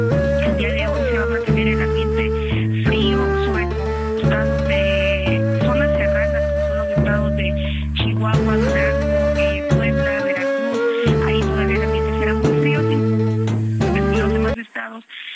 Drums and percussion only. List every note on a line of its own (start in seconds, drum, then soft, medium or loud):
0.12 darbuka dum medium
0.12 frame drum medium
0.29 darbuka ka soft
0.46 darbuka tek medium
0.46 frame drum medium
1.48 darbuka dum medium
1.48 frame drum medium
1.83 darbuka ka soft
2.51 darbuka tek medium
2.51 frame drum medium
2.85 darbuka dum medium
2.85 frame drum medium
3.02 darbuka ka soft
3.19 darbuka tek medium
3.19 frame drum medium
4.22 darbuka dum medium
4.22 frame drum medium
5.26 darbuka tek medium
5.26 frame drum medium
5.60 darbuka dum medium
5.60 frame drum medium
5.95 darbuka tek medium
5.95 frame drum medium
6.28 darbuka ka soft
6.96 darbuka dum medium
6.96 frame drum medium
7.65 darbuka tek medium
7.82 darbuka ka soft
7.99 darbuka tek medium
7.99 frame drum medium
8.17 darbuka ka medium
8.33 riq medium
8.33 frame drum medium
8.33 darbuka dum medium
8.67 riq medium
8.67 darbuka tek medium
8.67 frame drum medium
9.20 riq soft
9.70 riq medium
9.70 darbuka dum medium
9.70 frame drum medium
9.88 riq soft
10.56 riq soft
10.73 riq medium
10.73 darbuka tek medium
11.07 riq medium
11.07 frame drum loud
11.07 darbuka dum medium
11.41 riq medium
11.41 darbuka tek medium
11.41 frame drum medium
12.44 riq medium
12.44 darbuka dum medium
12.44 frame drum medium
12.61 riq soft
12.61 darbuka ka soft
13.30 riq soft
13.47 riq medium
13.47 frame drum medium
13.80 riq medium
13.80 darbuka dum medium
13.80 frame drum medium
14.14 riq soft
14.14 darbuka tek medium